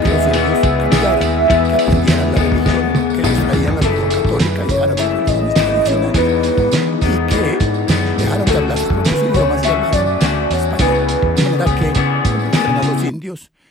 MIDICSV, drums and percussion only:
0, 0, Header, 1, 2, 480
1, 0, Start_track
1, 0, Key_signature, 4, "major"
1, 0, Tempo, 580833
1, 1234, Time_signature, 4, 2, 24, 8
1, 10822, End_track
2, 0, Start_track
2, 0, Title_t, "Drums"
2, 42, Note_on_c, 9, 36, 94
2, 44, Note_on_c, 9, 51, 49
2, 58, Note_on_c, 9, 54, 50
2, 125, Note_off_c, 9, 36, 0
2, 127, Note_off_c, 9, 51, 0
2, 141, Note_off_c, 9, 54, 0
2, 276, Note_on_c, 9, 51, 78
2, 287, Note_on_c, 9, 54, 45
2, 358, Note_off_c, 9, 51, 0
2, 369, Note_off_c, 9, 54, 0
2, 522, Note_on_c, 9, 51, 61
2, 523, Note_on_c, 9, 36, 105
2, 527, Note_on_c, 9, 54, 49
2, 605, Note_off_c, 9, 51, 0
2, 606, Note_off_c, 9, 36, 0
2, 610, Note_off_c, 9, 54, 0
2, 757, Note_on_c, 9, 51, 68
2, 761, Note_on_c, 9, 38, 118
2, 765, Note_on_c, 9, 54, 95
2, 839, Note_off_c, 9, 51, 0
2, 844, Note_off_c, 9, 38, 0
2, 847, Note_off_c, 9, 54, 0
2, 1001, Note_on_c, 9, 51, 67
2, 1008, Note_on_c, 9, 54, 48
2, 1084, Note_off_c, 9, 51, 0
2, 1090, Note_off_c, 9, 54, 0
2, 1238, Note_on_c, 9, 36, 122
2, 1242, Note_on_c, 9, 51, 78
2, 1244, Note_on_c, 9, 54, 51
2, 1321, Note_off_c, 9, 36, 0
2, 1325, Note_off_c, 9, 51, 0
2, 1327, Note_off_c, 9, 54, 0
2, 1362, Note_on_c, 9, 54, 33
2, 1445, Note_off_c, 9, 54, 0
2, 1476, Note_on_c, 9, 51, 61
2, 1483, Note_on_c, 9, 54, 47
2, 1559, Note_off_c, 9, 51, 0
2, 1566, Note_off_c, 9, 54, 0
2, 1591, Note_on_c, 9, 36, 94
2, 1604, Note_on_c, 9, 54, 32
2, 1673, Note_off_c, 9, 36, 0
2, 1687, Note_off_c, 9, 54, 0
2, 1714, Note_on_c, 9, 51, 90
2, 1719, Note_on_c, 9, 54, 81
2, 1720, Note_on_c, 9, 38, 120
2, 1797, Note_off_c, 9, 51, 0
2, 1801, Note_off_c, 9, 54, 0
2, 1803, Note_off_c, 9, 38, 0
2, 1956, Note_on_c, 9, 36, 98
2, 1956, Note_on_c, 9, 51, 48
2, 1961, Note_on_c, 9, 54, 45
2, 2038, Note_off_c, 9, 36, 0
2, 2039, Note_off_c, 9, 51, 0
2, 2044, Note_off_c, 9, 54, 0
2, 2081, Note_on_c, 9, 36, 87
2, 2164, Note_off_c, 9, 36, 0
2, 2197, Note_on_c, 9, 54, 47
2, 2199, Note_on_c, 9, 36, 86
2, 2205, Note_on_c, 9, 38, 55
2, 2279, Note_off_c, 9, 54, 0
2, 2281, Note_off_c, 9, 36, 0
2, 2288, Note_off_c, 9, 38, 0
2, 2436, Note_on_c, 9, 48, 79
2, 2443, Note_on_c, 9, 54, 43
2, 2518, Note_off_c, 9, 48, 0
2, 2525, Note_off_c, 9, 54, 0
2, 2563, Note_on_c, 9, 54, 25
2, 2645, Note_off_c, 9, 54, 0
2, 2676, Note_on_c, 9, 47, 83
2, 2679, Note_on_c, 9, 54, 96
2, 2759, Note_off_c, 9, 47, 0
2, 2762, Note_off_c, 9, 54, 0
2, 2795, Note_on_c, 9, 45, 73
2, 2878, Note_off_c, 9, 45, 0
2, 2918, Note_on_c, 9, 54, 42
2, 2920, Note_on_c, 9, 43, 107
2, 3001, Note_off_c, 9, 54, 0
2, 3002, Note_off_c, 9, 43, 0
2, 3037, Note_on_c, 9, 43, 107
2, 3120, Note_off_c, 9, 43, 0
2, 3153, Note_on_c, 9, 36, 102
2, 3155, Note_on_c, 9, 42, 93
2, 3157, Note_on_c, 9, 54, 46
2, 3235, Note_off_c, 9, 36, 0
2, 3238, Note_off_c, 9, 42, 0
2, 3239, Note_off_c, 9, 54, 0
2, 3271, Note_on_c, 9, 54, 27
2, 3353, Note_off_c, 9, 54, 0
2, 3392, Note_on_c, 9, 42, 71
2, 3398, Note_on_c, 9, 54, 43
2, 3474, Note_off_c, 9, 42, 0
2, 3480, Note_off_c, 9, 54, 0
2, 3509, Note_on_c, 9, 36, 80
2, 3526, Note_on_c, 9, 54, 27
2, 3591, Note_off_c, 9, 36, 0
2, 3609, Note_off_c, 9, 54, 0
2, 3632, Note_on_c, 9, 42, 94
2, 3637, Note_on_c, 9, 54, 66
2, 3638, Note_on_c, 9, 38, 108
2, 3714, Note_off_c, 9, 42, 0
2, 3720, Note_off_c, 9, 38, 0
2, 3720, Note_off_c, 9, 54, 0
2, 3874, Note_on_c, 9, 36, 84
2, 3877, Note_on_c, 9, 42, 57
2, 3880, Note_on_c, 9, 54, 44
2, 3957, Note_off_c, 9, 36, 0
2, 3960, Note_off_c, 9, 42, 0
2, 3963, Note_off_c, 9, 54, 0
2, 4109, Note_on_c, 9, 42, 89
2, 4117, Note_on_c, 9, 54, 42
2, 4192, Note_off_c, 9, 42, 0
2, 4199, Note_off_c, 9, 54, 0
2, 4358, Note_on_c, 9, 36, 87
2, 4358, Note_on_c, 9, 42, 69
2, 4358, Note_on_c, 9, 54, 39
2, 4440, Note_off_c, 9, 36, 0
2, 4440, Note_off_c, 9, 54, 0
2, 4441, Note_off_c, 9, 42, 0
2, 4591, Note_on_c, 9, 42, 70
2, 4596, Note_on_c, 9, 38, 112
2, 4596, Note_on_c, 9, 54, 92
2, 4674, Note_off_c, 9, 42, 0
2, 4678, Note_off_c, 9, 38, 0
2, 4678, Note_off_c, 9, 54, 0
2, 4836, Note_on_c, 9, 54, 38
2, 4839, Note_on_c, 9, 42, 76
2, 4919, Note_off_c, 9, 54, 0
2, 4921, Note_off_c, 9, 42, 0
2, 5077, Note_on_c, 9, 36, 100
2, 5077, Note_on_c, 9, 42, 86
2, 5077, Note_on_c, 9, 54, 45
2, 5159, Note_off_c, 9, 36, 0
2, 5159, Note_off_c, 9, 54, 0
2, 5160, Note_off_c, 9, 42, 0
2, 5196, Note_on_c, 9, 54, 30
2, 5278, Note_off_c, 9, 54, 0
2, 5315, Note_on_c, 9, 54, 43
2, 5318, Note_on_c, 9, 42, 67
2, 5398, Note_off_c, 9, 54, 0
2, 5401, Note_off_c, 9, 42, 0
2, 5434, Note_on_c, 9, 36, 77
2, 5434, Note_on_c, 9, 54, 28
2, 5516, Note_off_c, 9, 36, 0
2, 5517, Note_off_c, 9, 54, 0
2, 5549, Note_on_c, 9, 54, 70
2, 5559, Note_on_c, 9, 42, 89
2, 5565, Note_on_c, 9, 38, 114
2, 5632, Note_off_c, 9, 54, 0
2, 5641, Note_off_c, 9, 42, 0
2, 5648, Note_off_c, 9, 38, 0
2, 5795, Note_on_c, 9, 54, 44
2, 5800, Note_on_c, 9, 36, 84
2, 5803, Note_on_c, 9, 42, 48
2, 5878, Note_off_c, 9, 54, 0
2, 5882, Note_off_c, 9, 36, 0
2, 5885, Note_off_c, 9, 42, 0
2, 6036, Note_on_c, 9, 54, 43
2, 6039, Note_on_c, 9, 42, 82
2, 6045, Note_on_c, 9, 36, 83
2, 6119, Note_off_c, 9, 54, 0
2, 6122, Note_off_c, 9, 42, 0
2, 6127, Note_off_c, 9, 36, 0
2, 6279, Note_on_c, 9, 54, 42
2, 6284, Note_on_c, 9, 36, 93
2, 6287, Note_on_c, 9, 42, 70
2, 6362, Note_off_c, 9, 54, 0
2, 6367, Note_off_c, 9, 36, 0
2, 6370, Note_off_c, 9, 42, 0
2, 6397, Note_on_c, 9, 54, 25
2, 6480, Note_off_c, 9, 54, 0
2, 6513, Note_on_c, 9, 54, 83
2, 6521, Note_on_c, 9, 42, 74
2, 6525, Note_on_c, 9, 38, 105
2, 6595, Note_off_c, 9, 54, 0
2, 6603, Note_off_c, 9, 42, 0
2, 6608, Note_off_c, 9, 38, 0
2, 6651, Note_on_c, 9, 38, 31
2, 6734, Note_off_c, 9, 38, 0
2, 6761, Note_on_c, 9, 54, 40
2, 6766, Note_on_c, 9, 42, 70
2, 6844, Note_off_c, 9, 54, 0
2, 6849, Note_off_c, 9, 42, 0
2, 6875, Note_on_c, 9, 54, 31
2, 6957, Note_off_c, 9, 54, 0
2, 6997, Note_on_c, 9, 54, 48
2, 6998, Note_on_c, 9, 42, 92
2, 7000, Note_on_c, 9, 36, 103
2, 7080, Note_off_c, 9, 54, 0
2, 7081, Note_off_c, 9, 42, 0
2, 7082, Note_off_c, 9, 36, 0
2, 7241, Note_on_c, 9, 42, 64
2, 7241, Note_on_c, 9, 54, 43
2, 7323, Note_off_c, 9, 42, 0
2, 7324, Note_off_c, 9, 54, 0
2, 7356, Note_on_c, 9, 36, 81
2, 7439, Note_off_c, 9, 36, 0
2, 7475, Note_on_c, 9, 54, 68
2, 7482, Note_on_c, 9, 42, 98
2, 7488, Note_on_c, 9, 38, 109
2, 7558, Note_off_c, 9, 54, 0
2, 7565, Note_off_c, 9, 42, 0
2, 7571, Note_off_c, 9, 38, 0
2, 7721, Note_on_c, 9, 36, 82
2, 7721, Note_on_c, 9, 42, 55
2, 7721, Note_on_c, 9, 54, 42
2, 7804, Note_off_c, 9, 36, 0
2, 7804, Note_off_c, 9, 42, 0
2, 7804, Note_off_c, 9, 54, 0
2, 7957, Note_on_c, 9, 54, 41
2, 7958, Note_on_c, 9, 42, 85
2, 8040, Note_off_c, 9, 42, 0
2, 8040, Note_off_c, 9, 54, 0
2, 8201, Note_on_c, 9, 54, 40
2, 8203, Note_on_c, 9, 42, 67
2, 8204, Note_on_c, 9, 36, 98
2, 8283, Note_off_c, 9, 54, 0
2, 8285, Note_off_c, 9, 42, 0
2, 8287, Note_off_c, 9, 36, 0
2, 8317, Note_on_c, 9, 54, 21
2, 8399, Note_off_c, 9, 54, 0
2, 8434, Note_on_c, 9, 54, 86
2, 8439, Note_on_c, 9, 42, 80
2, 8443, Note_on_c, 9, 38, 102
2, 8517, Note_off_c, 9, 54, 0
2, 8521, Note_off_c, 9, 42, 0
2, 8526, Note_off_c, 9, 38, 0
2, 8681, Note_on_c, 9, 54, 39
2, 8682, Note_on_c, 9, 42, 71
2, 8764, Note_off_c, 9, 54, 0
2, 8765, Note_off_c, 9, 42, 0
2, 8799, Note_on_c, 9, 54, 31
2, 8882, Note_off_c, 9, 54, 0
2, 8916, Note_on_c, 9, 42, 91
2, 8919, Note_on_c, 9, 36, 106
2, 8926, Note_on_c, 9, 54, 48
2, 8999, Note_off_c, 9, 42, 0
2, 9002, Note_off_c, 9, 36, 0
2, 9009, Note_off_c, 9, 54, 0
2, 9046, Note_on_c, 9, 54, 29
2, 9128, Note_off_c, 9, 54, 0
2, 9161, Note_on_c, 9, 42, 67
2, 9167, Note_on_c, 9, 54, 41
2, 9244, Note_off_c, 9, 42, 0
2, 9249, Note_off_c, 9, 54, 0
2, 9276, Note_on_c, 9, 36, 80
2, 9359, Note_off_c, 9, 36, 0
2, 9393, Note_on_c, 9, 54, 72
2, 9401, Note_on_c, 9, 42, 86
2, 9407, Note_on_c, 9, 38, 105
2, 9476, Note_off_c, 9, 54, 0
2, 9484, Note_off_c, 9, 42, 0
2, 9490, Note_off_c, 9, 38, 0
2, 9640, Note_on_c, 9, 36, 90
2, 9642, Note_on_c, 9, 54, 43
2, 9643, Note_on_c, 9, 42, 50
2, 9723, Note_off_c, 9, 36, 0
2, 9724, Note_off_c, 9, 54, 0
2, 9726, Note_off_c, 9, 42, 0
2, 9765, Note_on_c, 9, 36, 75
2, 9847, Note_off_c, 9, 36, 0
2, 9872, Note_on_c, 9, 42, 81
2, 9873, Note_on_c, 9, 54, 42
2, 9881, Note_on_c, 9, 36, 87
2, 9955, Note_off_c, 9, 42, 0
2, 9955, Note_off_c, 9, 54, 0
2, 9964, Note_off_c, 9, 36, 0
2, 10121, Note_on_c, 9, 36, 91
2, 10121, Note_on_c, 9, 42, 70
2, 10124, Note_on_c, 9, 54, 40
2, 10204, Note_off_c, 9, 36, 0
2, 10204, Note_off_c, 9, 42, 0
2, 10206, Note_off_c, 9, 54, 0
2, 10242, Note_on_c, 9, 54, 25
2, 10324, Note_off_c, 9, 54, 0
2, 10352, Note_on_c, 9, 42, 76
2, 10357, Note_on_c, 9, 38, 102
2, 10359, Note_on_c, 9, 54, 90
2, 10435, Note_off_c, 9, 42, 0
2, 10439, Note_off_c, 9, 38, 0
2, 10442, Note_off_c, 9, 54, 0
2, 10598, Note_on_c, 9, 42, 75
2, 10601, Note_on_c, 9, 54, 39
2, 10681, Note_off_c, 9, 42, 0
2, 10684, Note_off_c, 9, 54, 0
2, 10723, Note_on_c, 9, 54, 30
2, 10806, Note_off_c, 9, 54, 0
2, 10822, End_track
0, 0, End_of_file